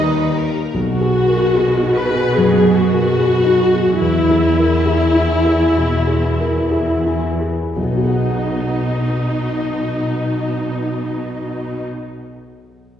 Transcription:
Already playing: D#2 A#2 D#3 G3 D#4 G4 B4 D#5
0.21 G4
0.37 A#4
0.48 A#3
0.74 B1 B2 F#4
1.01 B3 G#4
1.29 G#4 A#4
1.55 G#4 B4
1.82 D#4 D#5
1.95 B4
2.10 G#4
2.36 F#2 F#3 G#4
2.64 B3 G#4
2.76 F#4
2.91 G#4 A#4
3.18 G#4 B4
3.44 D#4 D#5
3.73 G#4
4.01 E2 E3 E4
4.29 E4 G#4
4.58 A#4 B4
4.86 G#4 E5
5.15 E4 G#5
5.45 G#4 B4
5.77 B2 B3
6.07 E4 G#4
6.40 A#4 B4
6.71 G#4 E5
7.06 E4 G#5
7.41 G#4 B4
7.76 B1 B2 D#4
7.83 B2 B3
7.90 B3 F#4
7.97 F#4 G#4
8.04 G#4 F#5
8.11 F#5

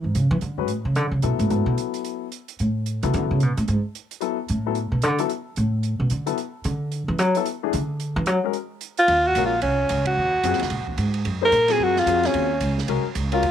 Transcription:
0.04 G#2
0.15 C#3, closed hi-hat
0.31 E3
0.41 D3, closed hi-hat
0.58 F#2 G#3 C#4 F#4 B4
0.68 A2, closed hi-hat
0.85 C#3
0.95 D3, closed hi-hat
1.11 C#3
1.22 B2 F#3 B3 E4 A4, closed hi-hat
1.39 A2, closed hi-hat
1.50 G#2 F#3 B3 E4 A4, closed hi-hat
1.66 B2
1.78 closed hi-hat
1.94 closed hi-hat
2.04 closed hi-hat
2.32 closed hi-hat
2.48 closed hi-hat
2.59 A2, closed hi-hat
2.86 closed hi-hat
3.03 C#3 F#3 B3 E4 A4, closed hi-hat
3.14 D3, closed hi-hat
3.31 C#3
3.40 B2, closed hi-hat
3.57 A2, closed hi-hat
3.68 G#2, closed hi-hat
3.95 closed hi-hat
4.11 closed hi-hat
4.21 F#3 B3 E4 A4, closed hi-hat
4.49 A2, closed hi-hat
4.66 F#3 B3 E4 A4
4.75 closed hi-hat
4.92 B2
5.02 D3, closed hi-hat
5.19 F#3 B3 E4 A4, closed hi-hat
5.29 closed hi-hat
5.56 A2, closed hi-hat
5.83 closed hi-hat
6.00 B2
6.10 D3, closed hi-hat
6.26 F#3 B3 E4 A4, closed hi-hat
6.38 closed hi-hat
6.64 D3, closed hi-hat
6.92 closed hi-hat
7.08 E3
7.19 F#3, closed hi-hat
7.35 F#3 B3 E4 A4, closed hi-hat
7.46 closed hi-hat
7.63 E3 A3 D4 G#4
7.73 D3, closed hi-hat
8.00 closed hi-hat
8.16 E3
8.26 F#3, closed hi-hat
8.44 G#3 C#4 F#4 A#4
8.53 closed hi-hat
8.81 closed hi-hat
8.97 F4, closed hi-hat
9.08 D#2, ride
9.27 F#4
9.35 A#1 G#3 C#4 F#4 A#4, hi-hat pedal, ride
9.46 F4
9.62 C2 C#4, ride
9.89 C#2, hi-hat pedal, ride
10.06 F#4, kick, ride
10.17 D#2
10.43 F#2 F#3 C4 F4 G#4, hi-hat pedal, ride
10.53 D#2, snare
10.59 C#2, snare, ride
10.70 A#2, ride
10.80 F#2
10.87 D#2, kick
10.98 G#2, hi-hat pedal, ride
11.14 ride
11.25 F#2, ride
11.42 A#3 D#4 G#4 A#4 C5
11.52 A#2, hi-hat pedal, ride
11.68 F#3 C4 F4 G#4, snare, ride
11.79 F#2
11.84 F#4
11.96 F4, snare
12.06 F2 F#3 C4 F4 G#4, hi-hat pedal, ride
12.23 C#4, snare, ride
12.34 D#2, ride
12.61 C#2, hi-hat pedal, ride
12.78 snare
12.88 C2 G#3 C#4 F#4 A#4, ride
13.05 muted upright bass stroke
13.15 C#2, hi-hat pedal, ride
13.32 G#3 C#4 F4 F#4 A#4, ride
13.43 D#2, ride

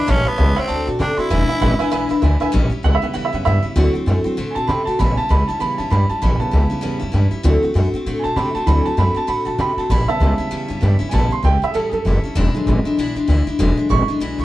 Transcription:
Already playing: D4
0.07 A1 A2 E3 G3 C#4 E4 C#5 E5 A5
0.25 G3 B3 C#4 E4 C#5 E5 A5, muted upright bass stroke
0.37 C#2 E3 G3 C#4 E4 C#5 E5 A5
0.56 G3 C4 C#4 E4 C#5 E5 F#5, muted upright bass stroke
0.67 D2 D3 A3 C4 F#4 D5 F#5 A5
0.86 B2 A3 C4 F#4 D5 F#5 A5
0.99 C3 D3 A3 C4 D4 F#4 D5 F#5 A5
1.17 A3 C4 E4 F#4 D5 F#5 C6, muted upright bass stroke
1.30 E1 E2 B2 E3 G#3 D4 E4 B4 E5 G#5
1.48 E3 G#3 D4 E4 B4 E5 G#5
1.60 G#1 E3 G#3 D4 E4 B4 E5 F#5
1.79 E3 G#3 D4 E4 B4 E5 G#5, muted upright bass stroke
1.91 B1 E2 B2 E3 G#3 D4 E4 B4 E5 G#5
2.09 C#2 E3 G#3 D4 E4 B4 E5 B5
2.21 D2 E3 G#3 D4 E4 B4 E5 G#5
2.40 E3 G#3 D4 E4 B4 E5 G#5, muted upright bass stroke
2.52 A1 A2 E3 G3 C#4 E4
2.70 G3 C#4 E4, muted upright bass stroke
2.83 C#2 E3 G3 C#4 E4 F#5
2.95 E5
3.01 C#3 G3 B3 C#4 E4 F#5, muted upright bass stroke
3.13 E2 A2 E3 G3 C#4 E4 F#5
3.25 E5
3.33 F#2 G3 C#4 E4 F#5
3.45 G2 E3 G3 C#4 E4 E5
3.63 G3 C#4 E4, muted upright bass stroke
3.75 D2 D3 E3 F#3 A3 C4 F#4
3.94 A3 C4 F#4, muted upright bass stroke
4.06 F#2 D3 A3 C4 F#4
4.24 E3 F#3 A3 C4 F#4, muted upright bass stroke
4.37 A2 D3 A3 C4 F#4
4.50 G#5
4.55 B2 A3 C4 F#4 A5
4.67 C3 D3 A3 C4 F#4 B5
4.85 A3 C4 F#4 A5, muted upright bass stroke
4.98 A1 A2 C#3 E3 G3 B3 C#4 E4 B5
5.13 G#5
5.17 G3 C#4 E4 A5, muted upright bass stroke
5.29 C#2 E3 G3 C#4 E4 B5
5.48 G3 C#4 E4 A5, muted upright bass stroke
5.59 E2 A2 C#3 E3 G3 B3 C#4 E4 B5
5.78 F#2 G3 C#4 E4 A5
5.90 G2 E3 G3 C#4 E4 B5
6.09 G3 C#4 E4 A5, muted upright bass stroke
6.22 A1 A2 E3 G3 C#4 E4 B5
6.39 C#3 G3 B3 C#4 E4 A5, muted upright bass stroke
6.51 C#2 E3 G3 C#4 E4
6.70 G3 C#4 E4, muted upright bass stroke
6.81 E2 A2 C#3 E3 G3 B3 C#4 E4
7.00 F#2 G3 C#4 E4
7.12 G2 E3 G3 C#4 E4
7.31 G3 C#4 E4, muted upright bass stroke
7.43 D2 D3 E3 F#3 A3 C4 F#4
7.62 A3 C4 F#4, muted upright bass stroke
7.74 F#2 D3 A3 C4 F#4
7.93 A3 C4 F#4, muted upright bass stroke
8.06 A2 D3 A3 C4 F#4
8.19 G#5
8.23 B2 A3 C4 F#4 A5
8.36 C3 D3 A3 C4 F#4 B5
8.55 A3 C4 F#4 A5, muted upright bass stroke
8.65 D2 D3 E3 F#3 A3 C4 F#4 B5
8.81 G#5
8.85 A3 C4 F#4 A5, muted upright bass stroke
8.97 F#2 D3 A3 C4 F#4 B5
9.15 A3 C4 F#4 A5, muted upright bass stroke
9.27 A2 D3 A3 C4 F#4 B5
9.45 B2 A3 C4 F#4 A5
9.58 C3 D3 A3 C4 F#4 B5
9.77 A3 C4 F#4 A5, muted upright bass stroke
9.89 A1 A2 E3 G3 C#4 E4 B5
10.08 C#3 G3 B3 C#4 E4 E5 A5, muted upright bass stroke
10.20 C#2 E3 G3 C#4 E4
10.38 G3 C#4 E4, muted upright bass stroke
10.51 E2 A2 E3 G3 C#4 E4
10.68 F#2 G3 C#4 E4
10.81 G2 E3 G3 C#4 E4
10.99 G3 C#4 E4, muted upright bass stroke
11.09 A1 A2 C#3 E3 G3 C#4 E4 G#5
11.13 B3 A5
11.31 G3 C#4 E4 C6, muted upright bass stroke
11.43 C#2 E3 G3 C#4 E4 G5
11.62 G3 C#4 E4 E5, muted upright bass stroke
11.70 A2 E3 G#4
11.75 E2 G3 C#4 E4 A4
11.89 F#2 C#4 E4 G#4
11.93 G3 A4
12.05 F#1 E3 G3 C#4 E4
12.23 G3 C#4 E4, muted upright bass stroke
12.35 E1 E2 B2 E3 G#3 D4 E4
12.54 D3 E3 F#3 G#3 D4 E4, muted upright bass stroke
12.66 G#1 E3 G#3 D4 E4
12.84 E3 G#3 D4 E4, muted upright bass stroke
12.97 B1 E2 B2 E3 G#3 D4 E4
13.15 C#2 E3 G#3 D4 E4
13.28 D2 E3 G#3 D4 E4
13.47 E3 G#3 D4 E4, muted upright bass stroke
13.59 E1 E2 B2 D3 E3 F#3 G#3 D4 E4
13.77 E3 G#3 D4 E4, muted upright bass stroke
13.89 G#1 E3 G#3 D4 E4 C#6
14.08 E3 G#3 D4 E4, muted upright bass stroke
14.20 B1 E2 B2 E3 G#3 D4 E4
14.39 C#2 G#3 D4 E4 C#6

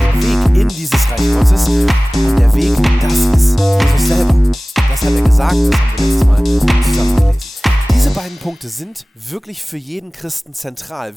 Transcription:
Already playing: G2
0.12 G1
0.21 open hi-hat
0.46 G1, kick, shaker
0.61 shaker
0.70 open hi-hat
0.85 shaker
0.93 kick, clap, shaker
1.09 shaker
1.17 A#1, open hi-hat
1.33 shaker
1.42 kick, shaker
1.57 shaker
1.66 A#1, open hi-hat
1.81 shaker
1.89 kick, clap, shaker
2.05 shaker
2.13 A1, open hi-hat
2.29 shaker
2.38 kick, shaker
2.53 A#1, shaker
2.62 open hi-hat
2.76 G1, shaker
2.85 kick, clap, shaker
3.00 G1, shaker
3.10 open hi-hat
3.25 shaker
3.34 G1, kick, shaker
3.49 shaker
3.57 G2, open hi-hat
3.73 shaker
3.81 kick, clap, shaker
3.96 G1, shaker
4.05 open hi-hat
4.20 shaker
4.30 G1, kick, shaker
4.45 shaker
4.53 open hi-hat
4.69 shaker
4.77 kick, clap, shaker
4.93 shaker
5.01 A#1, open hi-hat
5.16 shaker
5.26 kick, shaker
5.41 shaker
5.50 A#1, open hi-hat
5.65 shaker
5.73 kick, clap, shaker
5.89 shaker
5.98 A1, open hi-hat
6.13 shaker
6.22 kick, shaker
6.36 A#1, shaker
6.46 open hi-hat
6.60 G1, shaker
6.69 kick, clap, shaker
6.84 G1, shaker
6.93 open hi-hat
7.09 shaker
7.18 G2, kick, shaker
7.33 shaker
7.42 open hi-hat
7.57 shaker
7.65 kick, clap, shaker
7.81 shaker
7.90 G1, kick, crash

